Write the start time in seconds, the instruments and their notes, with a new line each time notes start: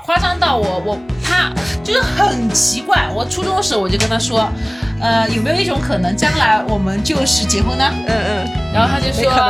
0.16 fingered electric bass E2, steel-string acoustic guitar E2 E3 G#3 B3 E4 F#4, kick, snare
0.43 steel-string acoustic guitar G#3 B3 E4 F#4, snare
0.62 steel-string acoustic guitar E2 E3 G#3 B3 E4 F#4, snare, hi-hat pedal
0.90 steel-string acoustic guitar G#3 B3 E4 F#4, snare
1.09 fingered electric bass B1, steel-string acoustic guitar G#3 B3 E4 F#4, kick, snare
1.37 steel-string acoustic guitar G#3 B3 E4 F#4, snare
1.56 steel-string acoustic guitar E2 E3 G#3 B3 E4 F#4, snare, hi-hat pedal
1.84 steel-string acoustic guitar G#3 B3 E4 F#4, snare
2.03 fingered electric bass B1, steel-string acoustic guitar B3 D#4 F#4 C#5, kick, snare
2.31 steel-string acoustic guitar D#4 F#4 C#5, snare
2.41 snare
2.49 steel-string acoustic guitar B3 D#4 F#4 C#5, snare, hi-hat pedal
2.77 steel-string acoustic guitar D#4 F#4 C#5, snare
2.95 fingered electric bass F#1, steel-string acoustic guitar B3 D#4 F#4 C#5, kick, snare
3.24 steel-string acoustic guitar D#4 F#4 C#5, snare
3.41 steel-string acoustic guitar B3 D#4 F#4 C#5, snare, hi-hat pedal
3.70 steel-string acoustic guitar D#4 F#4 C#5, snare
3.88 fingered electric bass A1, steel-string acoustic guitar A2 A3 B3 E4 B4, kick, snare
4.17 steel-string acoustic guitar B3 E4 B4, snare
4.26 snare
4.36 steel-string acoustic guitar A2 A3 B3 E4 B4, snare, hi-hat pedal
4.63 steel-string acoustic guitar B3 E4 B4, snare
4.82 fingered electric bass G#1, steel-string acoustic guitar A3 B3 E4 B4, kick, snare
5.10 steel-string acoustic guitar B3 E4 B4, snare
5.28 fingered electric bass A1, steel-string acoustic guitar A2 A3 B3 E4 B4, snare, hi-hat pedal
5.57 steel-string acoustic guitar B3 E4 B4, snare
5.75 fingered electric bass B1, steel-string acoustic guitar B2 D#3 F#3 B3 D#4 B4, kick, snare
6.04 steel-string acoustic guitar F#3 B3 D#4 B4, snare
6.22 steel-string acoustic guitar B2 D#3 F#3 B3 D#4 B4, snare, hi-hat pedal
6.50 steel-string acoustic guitar F#3 B3 D#4 B4, snare
6.68 fingered electric bass C#2, steel-string acoustic guitar F#3 B3 D#4 B4, kick, snare
6.96 steel-string acoustic guitar F#3 B3 D#4 B4, snare
7.15 fingered electric bass D#2, steel-string acoustic guitar B2 D#3 F#3 B3 D#4 B4, fiddle F#5, snare, hi-hat pedal
7.42 steel-string acoustic guitar F#3 B3 D#4 B4, fiddle D#5, snare
7.61 steel-string acoustic guitar E2 E3 F#3 B3 F#4 G#4, fingered electric bass E2, fiddle E5, kick, snare
7.89 steel-string acoustic guitar F#3 B3 F#4 G#4, fiddle G#5, snare
8.08 steel-string acoustic guitar E2 E3 F#3 B3 F#4 G#4, fingered electric bass E2, fiddle F#5, kick, snare, hi-hat pedal
8.36 steel-string acoustic guitar F#3 B3 F#4 G#4, snare
8.54 fingered electric bass D#2, steel-string acoustic guitar F#3 B3 F#4 G#4, fiddle E5, kick, snare
8.83 steel-string acoustic guitar F#3 B3 F#4 G#4, fiddle E5, snare
9.01 fingered electric bass C#2, steel-string acoustic guitar E2 E3 F#3 B3 F#4 G#4, fiddle C#5, kick, snare, hi-hat pedal
9.30 steel-string acoustic guitar F#3 B3 F#4 G#4, fiddle B4, snare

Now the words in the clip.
夸张到我我他就是很奇怪。我初中的时候我就跟他说，呃，有没有一种可能，将来我们就是结婚呢？嗯嗯，然后他就说